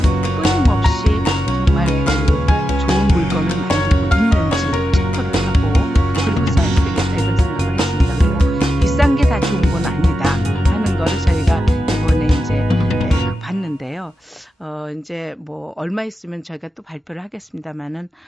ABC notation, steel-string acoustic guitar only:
X:1
M:4/4
L:1/8
Q:1/4=147
K:F#
V:1 name="Steel-string acoustic guitar"
[F,A,CEA] [CEA] [A,CEA] [CEA] [F,A,CEA] [CEA] [A,CEA] [CEA] | [C,E,G,CEB] [G,CEB] [G,CEB] [G,CEB] [C,E,G,CEB] [G,CEB] [G,CEB] [CEA] | [F,A,CEA] [CEA] [A,CEA] [CEA] [F,A,CEA] [CEA] [A,CEA] [EA] | [F,A,CEA] [CEA] [A,CEA] [CEA] [F,A,CEA] [CEA] [A,CEA] [CEA] |
[F,A,CEA] [CEA] [A,CEA] [CEA] [F,A,CEA] [CEA] [A,CEA] [CEA] | [C,E,G,CEB] [G,CEB] [G,CEB] [G,CEB] [C,E,G,CEB] [G,CEB] [G,CEB] [CEA] | [F,A,CEA] [CEA] [A,CEA] [CEA] [F,A,CEA] [CEA] [A,CEA] [CEA] | [G,,D,F,B,DB] [F,B,DB] [F,B,DB] [F,B,DB] [G,,D,F,B,DB] [F,B,DB] [F,B,DB] [F,B,DB] |
[F,A,CEA] z6 z |]